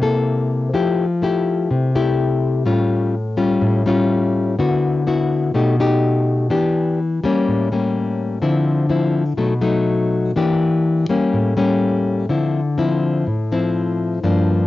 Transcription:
Already playing: C3
0.02 A#3 E4 A4
0.73 F3 A3 E4 G4
1.22 A3 E4 G4
1.71 C3
1.95 A3 E4 G4
2.66 A2 G3 C#4 F4
3.37 G3 C#4 F4
3.62 A2
3.86 G3 C#4 F4
4.59 D3 B3 E4 F#4
5.07 B3 E4 F#4
5.54 B2 A3 D#4 G4
5.80 A3 D#4 G4
6.50 E3 B3 D4 G4
7.24 G3 A#3 C#4
7.48 A2
7.72 G3 A#3 C#4
8.42 D3 F3 C4 E4
8.89 F3 C4 E4
9.37 B2 F#3 A3 D#4
9.61 F#3 A3 D#4
10.36 E3 A#3 D4 G4
11.09 G3 A#3 C#4
11.33 A2
11.57 G3 A#3 C#4
12.29 D3 F3 C4 E4
12.78 F3 C4 E4
13.27 A2
13.52 F3 C4 E4
14.23 G2 F3 A#3 D4

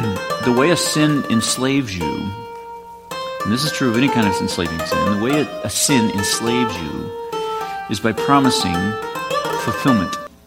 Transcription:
0.03 A#4
0.16 C5
0.30 D5
0.43 A#4
0.57 C5
0.86 D5
0.93 D5
1.01 D5
1.09 D5
1.16 D5
1.24 D5
1.32 D5
1.39 D5
1.47 D5
1.56 D5
2.01 A#4
3.11 C5
3.40 D5
3.66 C5
3.94 A#4
4.08 A4
4.22 A#4
4.51 C5
4.65 D5
4.79 D#5
4.92 C5
5.06 D5
5.30 D#5 F5
5.89 A#4
6.18 A4
6.33 G4
6.47 A4
6.69 C5
6.75 A#4
7.33 A4
7.61 G4
8.18 A#4
8.44 A4
8.60 G4
8.74 A4
9.02 A#4
9.15 C5
9.30 D5
9.45 A#4
9.50 A4 A#4
9.59 C5
9.68 D5
9.74 C5
9.88 D5

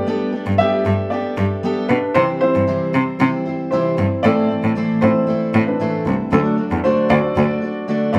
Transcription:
Already playing: G3 A3 B3 G4 D5
0.06 G3 B3 D4 G4 A4
0.33 D4 G4 A4
0.46 G2
0.58 G3 B3 D4 G4 A4 E5
0.85 G2 D4 G4 A4
1.10 B3 D4 G4 A4 D5
1.37 G2 D4 G4 A4
1.63 G3 B3 D4 G4 A4
1.88 B2 D4 G4 A4 B4
2.14 C3 E3 G3 C4 E4 C5
2.41 G3 C4 E4 C5
2.55 G2
2.67 C3 E3 G3 C4 E4 C5
2.93 C3 G3 C4 E4 C5
3.19 C3 E3 G3 C4 E4 C5
3.46 G3 C4 E4 C5
3.71 C3 E3 G3 C4 E4 C5
3.97 G2 G3 C4 E4 C5
4.23 A2 E3 A3 C4 E4 A4 C5 D5
4.49 A3 C4 E4 C5
4.64 A2
4.75 A2 E3 A3 C4 E4 C5
5.01 A2 E3 A3 C4 E4 C5
5.27 A3 C4 E4 C5
5.53 A2 A3 C4 E4 C5
5.67 D4 B4
5.79 A2 E3 A3 C4 E4 C5
6.06 C2 A3 C4 E4 C5
6.32 D2 D3 F#3 A3 D4 F#4 A4 D5
6.57 D4 F#4 D5
6.71 E2
6.84 D3 A3 D4 F#4 C5 D5
7.09 D2 D4 F#4 D5
7.36 D2 A3 D4 F#4 D5
7.62 D4 F#4 D5
7.88 D3 A3 D4 F#4 D5
8.13 G2 G3 A3 B3 B4 D5

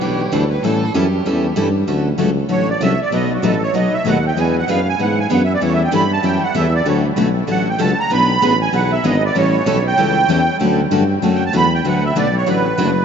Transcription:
0.01 B1 E3 G3 B3 D4 E4 G4 B4
0.32 D2 E3 G3 B3 D4 E4 G4 A4 B4
0.51 B4
0.63 A2 E3 G3 C#4 E4 A4
0.94 F#2 E3 G3 C#4 E4 G4 A4
1.25 E2 E3 G3 C#4 E4 A4
1.56 G2 E3 G3 C#4 E4 A4
1.87 D2 D3 F#3 A3 C#4 F#4 A4
2.18 C#2 D3 F#3 A3 C#4 F#4 A4
2.49 A1 D3 F#3 A3 C#4 F#4 A4 C#5
2.70 D5
2.80 C2 D3 F#3 A3 C#4 F#4 A4 E5
3.02 D5
3.11 B1 B2 F#3 A3 D#4 F#4 B4 D#5
3.34 F#4
3.42 A1 B2 F#3 A3 D#4 F#4 A4 B4
3.63 C#5
3.74 B1 B2 F#3 A3 D#4 F#4 B4 D#5
3.93 B1 E5
4.05 D#2 B2 F#3 A3 D#4 F#4 B4 F#5
4.27 G5
4.36 E2 E3 B3 D4 G#4 B4
4.40 G#5
4.59 F#5
4.68 F#2 E3 B3 D4 G#4 B4 F5
4.89 G#5
4.99 G#2 E3 B3 D4 G#4 B4 F#5
5.20 G#5
5.30 F#2 E3 B3 D4 G#4 B4
5.34 F#5
5.44 E5
5.54 D5
5.61 E2 E3 G3 C#4 E4 A4
5.65 C#5
5.73 E5
5.84 G5
5.92 G2 E3 G3 C#4 E4 A4 B5
6.13 A5
6.23 F#2 E3 G3 C#4 E4 A4 G5
6.41 F#2 F#5
6.54 E2 E3 G3 C#4 E4 A4 E5
6.75 D5
6.85 D2 D3 F#3 A3 C#4 F#4 A4 C#5
7.16 B1 D3 F#3 A3 C#4 F#4 A4
7.47 A1 D3 F#3 A3 C#4 F#4 A4 F#5
7.70 G5
7.78 C#2 D3 F#3 A3 C#4 F#4 A4 A5
7.98 C#2 A#5
8.10 B1 E3 B3 D4 G#4 B4 B5
8.41 A1 E3 B3 D4 G#4 B4
8.62 G#5
8.72 B1 E3 B3 D4 G#4 B4 F#5
8.92 E5
9.03 G#1 E3 B3 D4 G#4 B4 D#5
9.26 D5
9.35 A1 E3 G3 C#4 E4 A4 C#5
9.66 B1 E3 G3 C#4 E4 A4
9.87 G5
9.97 C#2 E3 G3 C#4 E4 A4
10.29 E2 E3 G3 C#4 E4 A4
10.60 D2 D3 F#3 A3 C#4 F#4 A4
10.91 G2 D3 F#3 A3 C#4 F#4 A4
11.22 F#2 D3 F#3 A3 C#4 F#4 A4
11.35 G5
11.46 A5
11.53 E2 D3 F#3 A3 C#4 F#4 A4 B5
11.74 G5
11.84 D2 D3 F#3 A3 D4 F#4 B4 F#5
12.06 E5
12.15 B1 D3 F#3 A3 D4 F#4 B4 D5
12.37 C#5
12.46 A1 D3 F#3 A3 D4 F#4 B4
12.78 F#1 D3 F#3 A3 D4 F#4 B4

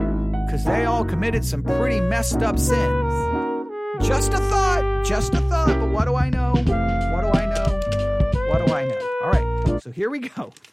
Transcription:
Already playing: G#1 A#3 C#4 E4 F#4
0.01 E5
0.34 F#5
0.65 A#1 A#3 D#4 E4 F#4 G#5
0.86 A#5
1.00 F#1
1.33 B1
1.65 A#3 C#4 D#4 F#4
1.69 C#5
2.31 A#2 C#4 D#4 F#4
2.54 C#2
2.68 B4
3.02 A#4
3.20 D#2
3.31 A#3 C#4 D#4 F#4
3.64 A#4
3.69 G#4
3.97 G1 A#3 D4 F4 F#4
4.02 G4 A4
5.20 A#1
5.33 C2, snare
5.65 A#3 C#4 E4 G4, snare
5.99 C#2, mid tom
6.20 mid tom
6.33 C2, floor tom
6.54 snare
6.65 F1 E3 A3 C4 G4, kick, closed hi-hat
6.70 F5
6.87 snare
7.01 closed hi-hat
7.23 E5
7.34 snare, closed hi-hat
7.67 D5, kick, closed hi-hat
7.86 G1
7.99 closed hi-hat
8.20 kick
8.32 C5, kick, closed hi-hat
8.54 A1, kick
8.67 snare, closed hi-hat
9.00 B4, closed hi-hat
9.33 A#1 A#4, kick, closed hi-hat
9.65 G#3 A#3 D4 F4 D5, kick, closed hi-hat

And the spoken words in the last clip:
Because they all committed some pretty messed up sins. Just a thought, just a thought, but what do I know? What do I know? What do I know? All right, so here we go.